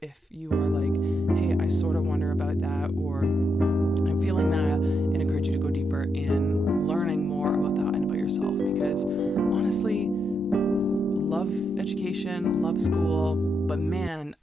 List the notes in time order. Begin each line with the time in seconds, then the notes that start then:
0.51 F2 G#3 C4 D#4 G4
1.28 F2 G#3 C4 D#4 F4
3.22 F2 G#3 C4 D#4 G4
3.60 F2 G#3 C4 D#4 G4
4.36 F2 G#3 C4 D#4 A#4
6.28 F2 G#3 C4 D#4 G#4
6.67 G3 B3 D4 F4
7.44 G3 B3 D4 F4
8.42 B3 G4
8.60 D4 B4
8.80 F4 D5
9.19 D4 B4
9.36 G3 A#3 D4 F4
10.52 G3 A#3 D4 G4
12.44 G3 A#3 D4 F4
12.84 F2 G#3 C4 D#4 F#4
12.92 G4